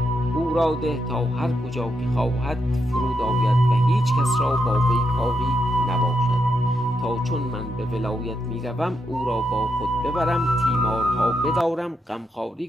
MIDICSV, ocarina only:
0, 0, Header, 1, 2, 480
1, 0, Start_track
1, 0, Key_signature, 5, "major"
1, 0, Tempo, 500000
1, 11142, End_track
2, 0, Start_track
2, 0, Title_t, "Ocarina"
2, 0, Program_c, 0, 79
2, 0, Note_on_c, 0, 83, 79
2, 505, Note_off_c, 0, 83, 0
2, 2810, Note_on_c, 0, 84, 59
2, 2879, Note_on_c, 0, 83, 88
2, 2893, Note_off_c, 0, 84, 0
2, 3934, Note_on_c, 0, 84, 71
2, 3948, Note_off_c, 0, 83, 0
2, 4018, Note_on_c, 0, 87, 75
2, 4032, Note_off_c, 0, 84, 0
2, 4085, Note_on_c, 0, 84, 72
2, 4099, Note_off_c, 0, 87, 0
2, 4169, Note_on_c, 0, 87, 69
2, 4184, Note_off_c, 0, 84, 0
2, 4244, Note_on_c, 0, 84, 64
2, 4258, Note_off_c, 0, 87, 0
2, 4325, Note_on_c, 0, 87, 71
2, 4339, Note_off_c, 0, 84, 0
2, 4396, Note_on_c, 0, 84, 64
2, 4410, Note_off_c, 0, 87, 0
2, 4481, Note_on_c, 0, 87, 65
2, 4495, Note_off_c, 0, 84, 0
2, 4552, Note_on_c, 0, 84, 80
2, 4567, Note_off_c, 0, 87, 0
2, 4803, Note_off_c, 0, 84, 0
2, 4803, Note_on_c, 0, 84, 41
2, 4824, Note_on_c, 0, 83, 80
2, 4839, Note_off_c, 0, 84, 0
2, 6891, Note_off_c, 0, 83, 0
2, 8761, Note_on_c, 0, 83, 74
2, 9742, Note_on_c, 0, 88, 84
2, 9756, Note_off_c, 0, 83, 0
2, 10315, Note_on_c, 0, 87, 81
2, 10330, Note_off_c, 0, 88, 0
2, 10990, Note_on_c, 0, 83, 73
2, 11004, Note_off_c, 0, 87, 0
2, 11142, Note_off_c, 0, 83, 0
2, 11142, End_track
0, 0, End_of_file